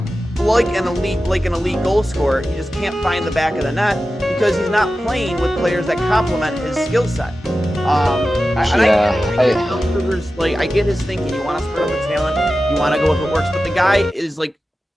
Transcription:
0.06 A#1, ride
0.24 kick
0.36 C2 F4, hi-hat pedal, ride
0.55 G#3 C#4 F4 F#4 C5 F5, ride
0.66 C#2, ride
0.76 A#1
0.84 G#1, snare
0.95 G#1 F3 A#3 D#4 G#4 D#5, hi-hat pedal, ride
1.14 kick, ride
1.25 F1, ride
1.55 G#1, hi-hat pedal, ride
1.73 G#3 C#4 F#4 C5 F5, ride
1.84 A#1, ride
2.14 C2 F3 A#3 D#4 G#4 C#5, snare, hi-hat pedal, ride
2.31 kick, ride
2.43 C#2 F3 A#3 D#4 G#4 C#5, ride
2.73 D#2 G#4, hi-hat pedal, ride
2.91 G#4, ride
3.01 F2, ride
3.21 snare
3.32 A2, hi-hat pedal, ride
3.51 F#3 C4 F4 A#4 D#5
3.61 A#2, ride
3.90 C3 G#3 C#4 F#4 C5 F5, hi-hat pedal, ride
4.19 G#2 C#5, ride
4.37 C5, snare
4.48 F2 F3 A#3 D#4 G#4 C#5, hi-hat pedal, ride
4.53 A#4
4.66 G#4, ride
4.78 D#2 F#4, ride
4.98 A#3
5.07 C#2 C#4, hi-hat pedal, ride
5.26 F4, ride
5.37 C2 F#4, ride
5.55 D#3 G#3 A#3 C#4 F#4 C5, muted upright bass stroke, snare
5.67 C#2 C#4, hi-hat pedal, ride
5.86 F4, muted upright bass stroke, ride
5.97 A#1 F#4, snare, ride
6.15 F4, kick, ride
6.27 D#2 D#4, hi-hat pedal, ride
6.45 C#4, muted upright bass stroke, ride
6.56 C#2 C4, ride
6.76 D#4
6.86 A#1, hi-hat pedal, ride
7.04 ride
7.15 D#2, ride
7.44 F2 D#3 G#3 C#4 F#4 C5, hi-hat pedal, ride
7.64 ride
7.74 F#2 F#4, ride
7.93 A#4, snare
8.04 G#2 F#3 C4 F4 A#4 D#5, snare, hi-hat pedal, ride
8.08 D#5
8.23 C5, kick
8.34 A#2, ride
8.39 C#5
8.52 F4, kick
8.63 D#2, hi-hat pedal, ride
8.69 A#4
8.82 C#5, snare, ride
8.93 F#2 C5, ride
9.05 C#5
9.11 F3 A#3 D#4 G#4 C#5, kick
9.16 C5
9.22 A#2 A#4, hi-hat pedal, ride
9.41 F#4, snare
9.52 F2 F4, ride
9.70 F#3 C4 F4 A#4 D#5, snare
9.82 D#2, hi-hat pedal, ride
10.00 ride
10.10 C#2, ride
10.40 C2 F#3 B3 E4 A4 D5, hi-hat pedal, ride
10.59 F3 A#3 D#4 G#4 C#5, ride
10.69 A#1, ride
10.88 snare
10.99 G#1, hi-hat pedal, ride
11.17 F#3 C4 F4 A#4 D#5, ride
11.28 C2, ride
11.32 C5
11.48 F4
11.58 D#2 G#4, hi-hat pedal, ride
11.76 F3 A#3 D#4 G#4 C5 C#5, muted upright bass stroke, ride
11.87 C#2 C#5, ride
12.06 D5
12.16 C2 D#5, hi-hat pedal, ride
12.35 G#3 C#4 F#4 C5 F5, ride
12.46 C#2 D#5, ride
12.76 D#2 D#3 G#3 C#4 F#4 C5, hi-hat pedal, ride
12.94 C#5, ride
13.05 F2 C5, ride
13.23 D#5, muted upright bass stroke
13.35 F#2 F5, hi-hat pedal, ride
13.53 C#5, ride
13.65 G#2 C5, ride
13.76 C#5
13.83 F#3 C4 F4 A#4 C5 D#5
13.94 F2 A#4, hi-hat pedal, ride

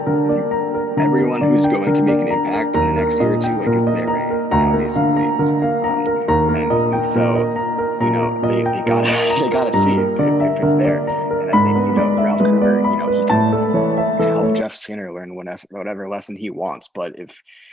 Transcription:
0.06 D3 A#4
0.29 A#3 D5
0.51 A#5
0.74 A#4
0.97 D3 A#5
1.18 A#3 A#4
1.41 D3 D5
1.64 G5
1.87 D3 A#4
2.08 A#3 D5
2.30 A#5
2.53 A#4
2.74 D#2 A#5
2.97 A#3 A#4
3.20 A#2 D#5
3.44 G5
3.66 A#2 A#4
3.87 A#3 D#5
4.07 A#5
4.30 A#4
4.51 D2 A#5
4.73 A#3 A#4
4.96 D3 F5
5.17 A#5
5.39 D3 A#4
5.62 A#3 F5
5.84 A#5
6.07 A#4
6.28 D#2 A#5
6.48 A#3 A#4
6.70 A#2 D#5
6.93 G5
7.15 A#2 A#4
7.35 A#3 D#5
7.56 A#5
7.78 A#4
8.00 A#2 A#5
8.22 A#3 A#4
8.42 A#2 D#5
8.66 G5
8.86 A#2 A#4
9.08 A#3 D#5
9.30 A#5
9.52 A#4
9.74 G2 A#5
9.97 A#3 A#4
10.19 D3 D5
10.40 E5
10.62 D3 A#4
10.85 A#3 D5
11.07 A#5
11.31 A#4
11.53 G#2 B5
11.75 B3 B4
11.97 G#3 D5
12.17 E5
12.40 G#3 B4
12.61 B3 D5
12.84 B5
13.08 B4
13.30 A2 A5
13.52 A3 A4
13.74 E3 C#5
13.97 E5
14.19 E3 A4
14.43 A3 C#5

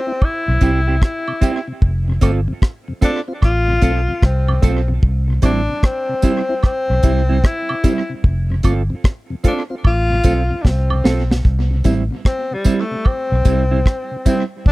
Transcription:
Already playing: C4
0.07 C4 E4
0.22 E4, kick, high woodblock
0.48 B1 C3
0.61 C2 G3 C4 E4 G4, kick, closed hi-hat, tambourine
0.87 C3 C4 E4 G4
1.02 E4, kick, cross-stick
1.28 C3, high woodblock
1.41 G3 C4 E4 G4, kick, closed hi-hat, tambourine
1.68 C3
1.82 F1, kick
2.08 F2 C3
2.21 G1 A3 C4 F4 A4, kick, closed hi-hat, tambourine, high woodblock
2.48 F2 C3
2.62 kick, cross-stick
2.88 F2 C3
3.01 A3 C4 D4 F4 A4, kick, closed hi-hat, tambourine
3.28 C4 F4
3.42 A1 F4, kick, cross-stick, high woodblock
3.68 F2 C3
3.82 B1 A3 C4 F4 A4, kick, closed hi-hat, tambourine
4.08 F2 C3
4.22 C2 C4, kick, cross-stick
4.48 F2 C3, high woodblock
4.62 B1 A3 C4 F4 A4, kick, closed hi-hat, tambourine
4.88 F2 C3, muted clean electric guitar stroke
5.03 C2, kick
5.28 C3
5.42 A1 G3 C4 D4 E4, kick, closed hi-hat, tambourine, high woodblock
5.69 C3
5.83 C4, kick, cross-stick
6.09 C3
6.22 G3 C4 E4, kick, closed hi-hat, tambourine
6.49 C4 E4
6.63 C4, kick, cross-stick, high woodblock
6.89 B1 C3
7.03 C2 G3 C4 E4, kick, closed hi-hat, tambourine
7.29 C3 G3 C4 E4
7.44 E4, kick, cross-stick
7.69 C3, high woodblock
7.84 G3 C4 E4, kick, closed hi-hat, tambourine
8.10 C3
8.24 F1, kick
8.50 F2 C3
8.63 G1 A3 C4 F4 A4, kick, closed hi-hat, tambourine, high woodblock
8.90 F2 C3
9.04 kick, cross-stick
9.30 F2 C3
9.44 A3 C4 D4 F4 A4, kick, closed hi-hat, tambourine
9.70 C4 F4
9.84 A1 F4, kick, high woodblock
10.10 F2 C3
10.24 B1 A3 C4 F4 A4, kick, closed hi-hat, tambourine
10.50 F2 C3
10.62 C2 D4, kick, snare
10.67 C4
10.90 F2 C3, high woodblock
11.04 B1 A3 C4 F4 A4, snare, tambourine
11.30 F2 C3, muted clean electric guitar stroke, snare
11.45 C2, kick
11.71 C3
11.84 A1 G3 C4 E4, kick, closed hi-hat, tambourine
12.11 C3
12.25 C4, kick, cross-stick
12.51 C3 G3
12.64 G3 C4 E4, kick, closed hi-hat, tambourine
12.80 A3
12.91 C3
13.05 C4, kick, high woodblock
13.31 B1 C3
13.45 C2 G3 C4 E4, kick, closed hi-hat, tambourine
13.71 C3 G3 C4 E4
13.86 kick, cross-stick
14.11 C3
14.25 G3 C4 E4, kick, closed hi-hat, tambourine
14.66 F1 D4, kick

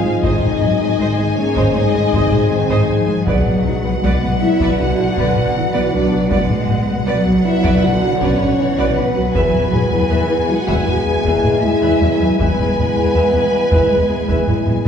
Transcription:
Already playing: F3 G#3 D#4 F4 G#4 D#5 F5 G#5
0.04 G#1 G#3 D#4 G#4 C5
0.23 G#1 G#2 D#3 G#3 D#4 G#4 C5 D#5 G#5, taiko
0.42 G#2, taiko mid
0.61 G#1 G#2 F#3 C4 G#4 C5, taiko mid
0.80 G#1 G#2 G#4 C5
0.99 G#1 G#2 G#3 C5 D#5
1.18 G#1 G#3 D#4 C5
1.37 G#3 A#3 C#4 C#5
1.56 G#1 G#2 G#3 C5 D#5, taiko
1.74 G#1 G#2 G#3 C4 D#4 C5 D#5
1.94 G#1 G#2 G#4 C5
2.13 G#1 G#2 C3 G#3 C5 D#5, taiko
2.32 G#1 G#2 G#4 C5, taiko mid
2.51 G#2 D#3 C4 C5
2.70 G#1 G#2 G#3 C5 D#5
2.89 G#1 G#2 F3 C4 C5
3.07 G#1 G#3 D#4 G#4 C5
3.26 B1 B2 D3 F#3 B3 D4 F#4 B4 D5 F#5, taiko
3.46 B2, taiko mid
3.65 B1 B2 D4 F#4 B4, taiko mid
3.84 B1 B2 B4
4.03 B1 B2 G#3 B3 B4 D5
4.22 B1 B3 F#4 B4
4.40 F#3 B3 E4 E5
4.60 B1 B2 B3 B4 D5, taiko
4.78 B1 B2 D3 D4 F#4 B4 F#5
4.98 B1 B2 D4 F#4 B4
5.17 B1 B2 B3 B4 D5, taiko
5.36 B1 B2 B4, taiko mid
5.55 B2 E3
5.74 B1 B2 B3 B4 D5
5.93 B1 B2 F#3 D4 B4 D5
6.12 B1 B3 F#4 B4
6.30 B1 B2 D3 F#3 G#3 B3 F#4 B4 D5 F#5, taiko
6.50 B2, taiko mid
6.69 B1 B2 D4 F#4 B4, taiko mid
6.88 B1 B2 B4
7.07 B1 B2 F#3 B3 B4 D5
7.26 B1 B3 F#4 B4
7.45 B3 E4 E5
7.64 B1 B2 B3 B4 D5, taiko
7.82 B1 B2 D3 D4 F#4 B4 F#5
8.02 B1 B2 D4 F#4 B4
8.20 B1 B2 B3 C#4 B4 C#5 D5, taiko
8.40 B1 B2 B4, taiko mid
8.59 B2 E3
8.78 B1 B2 B3 B4 D5
8.96 B1 B2 F#3 B3 D4 B4
9.15 B1 B3 F#4 B4
9.34 E2 B2 E3 G#3 E4 G#4 B4 E5 G#5, taiko
9.54 E2, taiko mid
9.72 E2 G#3 G#4 B4, taiko mid
9.91 E2 E4 B4
10.10 E2 E3 B4 E5
10.28 E2 E3 B3 B4
10.48 E3 G#3 F#4 F#5
10.67 E2 E3 B4 E5, taiko
10.86 E2 G#3 B3 G#4 B4 G#5
11.05 E2 G#3 G#4 B4
11.25 E2 E3 A#3 B4 E5, taiko
11.43 E2 E4 B4, taiko mid
11.63 E2 G#3 E4 E5
11.82 E2 E3 B4 E5
12.01 E2 F#3 G#3 B4
12.19 E2 E3 B3 G#4 B4
12.38 E2 E3 G#3 B3 E4 G#4 B4 E5 G#5, taiko
12.58 E2, taiko mid
12.77 E2 G#3 G#4 B4, taiko mid
12.96 E2 E4 B4
13.15 E2 E3 B4 E5
13.34 E2 E3 B3 B4
13.53 E3
13.72 E2 E3 B4 E5, taiko
13.91 E2 G#3 B4
14.09 E2 G#3 G#4 B4
14.28 E2 E3 B4 E5, taiko
14.47 E2 E4 B4, taiko mid
14.66 E2, taiko mid

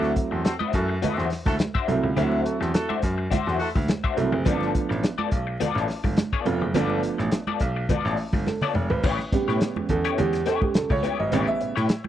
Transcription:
Already playing: F#3 A3 C4 D4 E4 F#4 A4 C5 E5
0.03 snare, muted conga
0.16 kick, closed hi-hat
0.31 E2 C4 F#4 A4 C5, muted clean electric guitar stroke
0.44 C4 F#4 A4 C5, muted clean electric guitar stroke, snare, closed hi-hat, muted conga
0.59 D4 F#4 C5 E5, muted conga, high conga
0.73 F#2 A3 E4 F#4 A4, muted clean electric guitar stroke, kick, closed hi-hat
0.88 muted clean electric guitar stroke
1.02 A3 C#4 E4 F4 F#4 A4 B4 D#5, closed hi-hat, muted conga, high conga, low conga
1.13 D4 F#4 C5 E5
1.17 E2 F#3 A3 C4 F#4, snare, muted conga
1.30 muted clean electric guitar stroke, snare, open hi-hat
1.46 D2 A3 E4 F#4 A4, muted clean electric guitar stroke, kick, high conga
1.59 muted clean electric guitar stroke, snare, closed hi-hat, muted conga, high conga
1.74 D4 F#4 C5 E5, kick, muted conga
1.88 C2 F#3 A3 C4 E4, muted clean electric guitar stroke, closed hi-hat
2.03 C#2, muted clean electric guitar stroke
2.16 D2 F#3 A3 C4 D4 E4 F#4 C5 E5, closed hi-hat, low conga
2.32 muted conga
2.45 A3 E4 F#4 A4, closed hi-hat
2.60 E2 C4 F#4 A4 C5, muted clean electric guitar stroke, snare
2.74 A3 E4 F#4 A4, muted clean electric guitar stroke, snare, closed hi-hat, muted conga
2.89 D4 F#4 C5 E5, muted conga, high conga
3.02 F#2, muted clean electric guitar stroke, kick, snare, closed hi-hat
3.18 muted clean electric guitar stroke
3.31 D4 F#4 C5 E5, kick, closed hi-hat, muted conga, high conga, low conga
3.46 E2 F#3 A3 C4 F#4, snare, muted conga
3.59 A3 E4 F#4 A4, muted clean electric guitar stroke, open hi-hat
3.75 D2, muted clean electric guitar stroke, kick, high conga
3.88 muted clean electric guitar stroke, snare, closed hi-hat, muted conga, high conga
4.04 D4 F#4 C5 E5, kick
4.17 C2 F#3 A3 C4 E4, muted clean electric guitar stroke, closed hi-hat
4.32 F#1, muted clean electric guitar stroke
4.45 G1 F3 A3 A#3 B3 D4 F4 A4 D5, kick, closed hi-hat, muted conga, low conga
4.53 B3
4.61 snare, muted conga
4.75 kick, closed hi-hat
4.89 A1, muted clean electric guitar stroke, snare
5.03 muted clean electric guitar stroke, snare, closed hi-hat
5.18 B3 F4 A4 D5, muted conga, high conga
5.31 B1, muted clean electric guitar stroke, kick, closed hi-hat
5.47 muted clean electric guitar stroke
5.60 B3 F4 A4 D5, closed hi-hat, high conga, low conga
5.75 A1, snare, muted conga
5.88 muted clean electric guitar stroke, snare, open hi-hat
6.04 G1, muted clean electric guitar stroke, kick, high conga
6.17 muted clean electric guitar stroke, snare, closed hi-hat, muted conga, high conga
6.33 B3 F4 A4 D5, kick, muted conga
6.45 F1 F3 A3 B3 F4, muted clean electric guitar stroke, closed hi-hat
6.62 F#1, muted clean electric guitar stroke
6.74 G1 F3 A3 B3 D4 F4 A4 D5, closed hi-hat, muted conga, low conga
6.90 muted conga
7.03 closed hi-hat
7.18 A1, muted clean electric guitar stroke, snare
7.31 muted clean electric guitar stroke, snare, closed hi-hat
7.47 B3 F4 A4 D5, muted conga, high conga
7.60 B1, muted clean electric guitar stroke, kick, snare, closed hi-hat
7.76 muted clean electric guitar stroke
7.89 B3 F4 A4 D5, kick, closed hi-hat, muted conga, high conga, low conga
8.05 A1, snare
8.17 muted clean electric guitar stroke, open hi-hat
8.33 G1, muted clean electric guitar stroke, kick, high conga
8.47 A4, muted clean electric guitar stroke, snare, muted conga, high conga
8.61 B3 F4 A4 C#5 D5, high tom, muted conga
8.74 F1, muted clean electric guitar stroke, mid tom, high conga
8.90 G#1 B4, muted clean electric guitar stroke, floor tom
9.03 A1 B3 E4 G4 C#5, kick, crash, low conga
9.18 muted clean electric guitar stroke, snare, muted conga
9.32 A2 C#3 G3 B3 G4, muted clean electric guitar stroke, kick, closed hi-hat
9.48 A2 B3 E4 G4 C#5, snare
9.61 muted clean electric guitar stroke, snare, closed hi-hat
9.76 E2, muted clean electric guitar stroke, muted conga, high conga
9.89 E2 A4, kick, closed hi-hat, low conga
10.05 B3 E4 G4 C#5, closed hi-hat
10.18 E2 G4, closed hi-hat, high conga, low conga
10.33 muted clean electric guitar stroke, snare, closed hi-hat
10.46 B3 E4 G4 A4 C#5, snare, closed hi-hat
10.61 G4, muted clean electric guitar stroke, kick, high conga
10.74 C#2 A4, snare, closed hi-hat, high conga
10.90 C#2 C#5, muted clean electric guitar stroke, kick
11.03 B3 E4 G4 C#5, closed hi-hat, high conga
11.19 G#1 D#5, muted clean electric guitar stroke
11.32 A1 C#3 G3 B3 E4 G4 C#5, closed hi-hat, low conga
11.47 E5, muted clean electric guitar stroke, muted conga
11.60 A2, muted clean electric guitar stroke, closed hi-hat
11.76 A2 B3 E4 G4 C#5, snare
11.89 muted clean electric guitar stroke, snare, closed hi-hat
12.04 muted clean electric guitar stroke, muted conga, high conga

